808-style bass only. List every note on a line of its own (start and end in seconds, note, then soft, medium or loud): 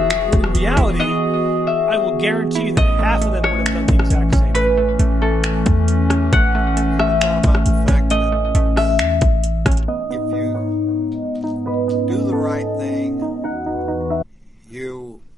0.00 0.29 E1 loud
0.33 0.54 E1 loud
0.55 0.76 E1 loud
0.77 0.98 E1 loud
2.77 3.84 A1 loud
3.89 4.10 A1 loud
4.11 4.32 A1 loud
4.33 4.97 A1 loud
4.99 5.63 A1 loud
5.66 6.30 E2 loud
6.33 7.40 A1 loud
7.44 7.65 A1 loud
7.66 7.87 A1 loud
7.88 8.52 A1 loud
8.55 9.01 A1 loud
8.99 9.20 E2 loud
9.22 9.64 A1 loud
9.66 9.87 A1 loud